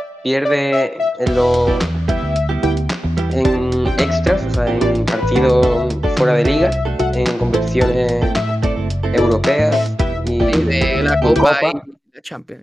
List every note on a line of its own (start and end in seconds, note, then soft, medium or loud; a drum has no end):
0.45 0.54 D5 medium
0.72 0.81 E5 medium
0.99 1.09 E5 medium
1.26 1.72 E1 loud
1.26 1.40 G3 medium
1.26 2.06 B3 medium
1.26 1.40 B3 loud
1.26 2.06 E4 medium
1.26 1.40 E4 loud
1.26 2.07 G4 medium
1.26 1.39 G4 loud
1.26 1.45 E5 loud
1.26 kick loud
1.26 closed hi-hat loud
1.26 crash loud
1.40 muted clean electric guitar stroke soft
1.54 muted clean electric guitar stroke soft
1.54 closed hi-hat medium
1.67 1.79 G3 medium
1.67 1.79 B3 medium
1.67 1.78 E4 medium
1.67 1.78 G4 medium
1.67 1.77 D5 medium
1.67 kick medium
1.81 2.16 E2 loud
1.81 muted clean electric guitar stroke medium
1.81 snare loud
1.81 clap loud
1.81 closed hi-hat medium
1.94 muted clean electric guitar stroke soft
2.08 2.22 G3 loud
2.08 2.22 B3 medium
2.08 2.21 E4 loud
2.08 2.21 G4 loud
2.08 2.47 E5 medium
2.08 kick loud
2.08 closed hi-hat medium
2.22 2.56 D2 medium
2.22 2.33 G3 medium
2.22 2.33 B3 medium
2.22 2.33 E4 medium
2.22 2.32 G4 medium
2.36 muted clean electric guitar stroke soft
2.36 closed hi-hat medium
2.49 2.61 G3 medium
2.49 2.62 B3 medium
2.49 2.63 E4 medium
2.49 2.63 G4 loud
2.63 2.86 D2 loud
2.63 2.73 G3 medium
2.63 3.23 B3 medium
2.63 2.74 B3 medium
2.63 3.23 E4 medium
2.63 2.74 E4 medium
2.63 3.23 G4 medium
2.63 2.74 G4 medium
2.63 2.72 G5 medium
2.63 closed hi-hat medium
2.76 muted clean electric guitar stroke medium
2.76 closed hi-hat medium
2.90 snare medium
2.90 clap loud
2.90 closed hi-hat loud
3.04 3.38 E2 medium
3.04 muted clean electric guitar stroke medium
3.17 3.31 G3 medium
3.17 3.31 B3 medium
3.17 3.31 E4 medium
3.17 3.30 G4 medium
3.17 closed hi-hat medium
3.31 muted clean electric guitar stroke medium
3.31 closed hi-hat medium
3.44 3.90 E1 loud
3.44 3.58 E3 medium
3.44 4.25 C4 medium
3.44 3.58 C4 loud
3.44 4.25 D4 medium
3.44 3.58 D4 loud
3.44 4.25 E4 medium
3.44 4.25 G4 medium
3.44 3.57 G4 loud
3.44 4.25 D5 medium
3.44 3.54 A5 loud
3.44 kick loud
3.44 closed hi-hat loud
3.58 muted clean electric guitar stroke medium
3.72 muted clean electric guitar stroke soft
3.72 closed hi-hat medium
3.85 3.97 E3 medium
3.85 3.97 C4 medium
3.85 3.96 D4 medium
3.85 3.96 G4 medium
3.85 3.95 G5 medium
3.85 kick medium
3.99 4.34 E2 loud
3.99 4.18 E5 medium
3.99 snare medium
3.99 clap loud
3.99 closed hi-hat medium
4.13 muted clean electric guitar stroke soft
4.26 4.40 E3 medium
4.26 4.40 C4 medium
4.26 4.39 D4 medium
4.26 4.39 G4 loud
4.26 4.36 D5 medium
4.26 kick loud
4.26 closed hi-hat medium
4.40 4.75 A1 medium
4.40 4.52 E3 medium
4.40 4.51 C4 medium
4.40 4.51 D4 medium
4.40 4.51 G4 medium
4.54 kick medium
4.54 closed hi-hat medium
4.67 4.80 E3 medium
4.67 4.80 C4 medium
4.67 4.81 D4 medium
4.67 4.81 G4 medium
4.81 5.04 A1 loud
4.81 4.92 E3 medium
4.81 5.36 C4 medium
4.81 4.92 C4 medium
4.81 5.36 D4 medium
4.81 4.92 D4 medium
4.81 5.36 E4 medium
4.81 5.36 G4 medium
4.81 4.92 G4 medium
4.81 4.90 D5 medium
4.81 5.35 D5 medium
4.81 closed hi-hat medium
4.94 muted clean electric guitar stroke soft
4.94 closed hi-hat medium
5.08 5.47 B4 medium
5.08 muted clean electric guitar stroke soft
5.08 snare medium
5.08 clap loud
5.08 closed hi-hat loud
5.22 5.34 A1 medium
5.22 muted clean electric guitar stroke soft
5.35 6.04 D2 loud
5.35 5.49 A3 medium
5.35 5.49 D4 medium
5.35 6.23 F#4 medium
5.35 5.48 F#4 loud
5.35 6.23 A4 medium
5.35 5.48 A4 loud
5.35 6.23 D5 medium
5.35 closed hi-hat medium
5.49 muted clean electric guitar stroke soft
5.49 closed hi-hat medium
5.62 5.76 A3 loud
5.62 5.76 D4 loud
5.62 5.76 F#4 loud
5.62 5.75 A4 loud
5.62 5.81 E5 loud
5.62 kick loud
5.62 closed hi-hat loud
5.76 muted clean electric guitar stroke medium
5.90 muted clean electric guitar stroke soft
5.90 closed hi-hat medium
6.03 6.15 A3 medium
6.03 6.15 D4 medium
6.03 6.15 F#4 medium
6.03 6.14 A4 medium
6.03 6.13 D5 medium
6.03 kick loud
6.17 6.52 D3 medium
6.17 snare medium
6.17 clap loud
6.17 closed hi-hat medium
6.31 muted clean electric guitar stroke medium
6.44 6.58 A3 medium
6.44 6.58 D4 medium
6.44 6.57 F#4 medium
6.44 6.57 A4 medium
6.44 6.83 E5 medium
6.44 kick loud
6.44 closed hi-hat medium
6.58 6.93 C2 medium
6.58 6.70 A3 medium
6.58 6.69 D4 medium
6.58 6.69 F#4 medium
6.58 6.69 A4 medium
6.72 muted clean electric guitar stroke medium
6.72 closed hi-hat medium
6.85 6.98 A3 medium
6.85 6.98 D4 medium
6.85 6.99 F#4 medium
6.85 6.99 A4 medium
6.99 7.22 C2 loud
6.99 7.10 A3 medium
6.99 7.10 D4 medium
6.99 7.54 F#4 medium
6.99 7.10 F#4 medium
6.99 7.53 A4 medium
6.99 7.11 A4 medium
6.99 7.54 E5 medium
6.99 7.09 F#5 medium
6.99 closed hi-hat medium
7.13 muted clean electric guitar stroke soft
7.13 closed hi-hat medium
7.26 snare medium
7.26 clap loud
7.26 closed hi-hat loud
7.40 7.52 B1 medium
7.40 muted clean electric guitar stroke soft
7.54 8.22 A1 loud
7.54 7.67 A3 medium
7.54 7.67 C4 medium
7.54 8.41 E4 loud
7.54 7.67 E4 medium
7.54 8.41 A4 medium
7.54 7.66 A4 medium
7.54 8.41 C5 loud
7.54 closed hi-hat medium
7.67 muted clean electric guitar stroke medium
7.67 closed hi-hat medium
7.81 7.94 A3 medium
7.81 7.95 C4 medium
7.81 7.94 E4 loud
7.81 7.93 A4 loud
7.81 7.90 A5 loud
7.81 kick loud
7.81 closed hi-hat loud
7.94 muted clean electric guitar stroke medium
8.08 muted clean electric guitar stroke soft
8.08 closed hi-hat medium
8.22 8.33 A3 medium
8.22 8.33 C4 medium
8.22 8.33 E4 medium
8.22 8.32 A4 medium
8.22 8.31 G5 medium
8.22 kick loud
8.35 8.70 A2 loud
8.35 8.54 E5 medium
8.35 snare loud
8.35 clap loud
8.35 closed hi-hat medium
8.49 muted clean electric guitar stroke soft
8.62 8.76 A3 medium
8.62 8.76 C4 medium
8.62 8.76 E4 medium
8.62 8.75 A4 medium
8.62 8.72 D5 medium
8.62 kick loud
8.62 closed hi-hat medium
8.76 9.11 F#1 medium
8.76 8.88 A3 medium
8.76 8.88 C4 medium
8.76 8.87 E4 medium
8.76 8.87 A4 medium
8.90 muted clean electric guitar stroke medium
8.90 closed hi-hat medium
9.03 9.16 A3 medium
9.03 9.17 C4 medium
9.03 9.17 E4 medium
9.03 9.17 A4 medium
9.17 9.40 F#1 loud
9.17 9.28 A3 medium
9.17 9.28 C4 medium
9.17 9.77 E4 medium
9.17 9.29 E4 medium
9.17 9.77 A4 medium
9.17 9.29 A4 medium
9.17 9.27 D5 medium
9.17 9.78 D5 medium
9.17 closed hi-hat medium
9.31 muted clean electric guitar stroke medium
9.31 closed hi-hat medium
9.44 9.54 E5 medium
9.44 muted clean electric guitar stroke soft
9.44 snare medium
9.44 clap loud
9.44 closed hi-hat loud
9.58 9.93 A2 medium
9.58 muted clean electric guitar stroke soft
9.72 9.85 A3 medium
9.72 9.86 C4 medium
9.72 9.85 E4 medium
9.72 9.84 A4 loud
9.72 9.81 E5 medium
9.72 open hi-hat medium
9.86 muted clean electric guitar stroke medium
9.86 closed hi-hat medium
9.99 10.45 E1 loud
9.99 10.13 G3 medium
9.99 10.13 B3 loud
9.99 10.79 E4 medium
9.99 10.12 E4 loud
9.99 10.79 G4 medium
9.99 10.12 G4 loud
9.99 10.79 B4 medium
9.99 10.18 E5 loud
9.99 kick loud
9.99 closed hi-hat loud
10.13 muted clean electric guitar stroke medium
10.26 muted clean electric guitar stroke soft
10.26 closed hi-hat medium
10.40 10.52 G3 medium
10.40 10.51 B3 medium
10.40 10.51 E4 medium
10.40 10.51 G4 medium
10.40 10.50 D5 medium
10.40 kick medium
10.53 10.88 E2 loud
10.53 snare loud
10.53 clap loud
10.53 closed hi-hat medium
10.67 muted clean electric guitar stroke soft
10.81 10.94 G3 medium
10.81 10.95 B3 loud
10.81 10.94 E4 loud
10.81 10.93 G4 loud
10.81 11.20 E5 medium
10.81 kick loud
10.81 closed hi-hat medium
10.95 11.29 D2 medium
10.95 11.06 G3 medium
10.95 11.06 B3 medium
10.95 11.06 E4 medium
10.95 11.05 G4 medium
11.08 muted clean electric guitar stroke soft
11.08 closed hi-hat medium
11.22 11.34 G3 medium
11.22 11.35 B3 medium
11.22 11.36 E4 medium
11.22 11.35 G4 medium
11.35 11.45 D2 medium
11.35 11.45 G3 medium
11.35 11.45 B3 medium
11.35 11.45 E4 medium
11.35 11.45 G4 medium
11.35 11.45 B4 medium
11.35 11.45 G5 medium
11.35 closed hi-hat medium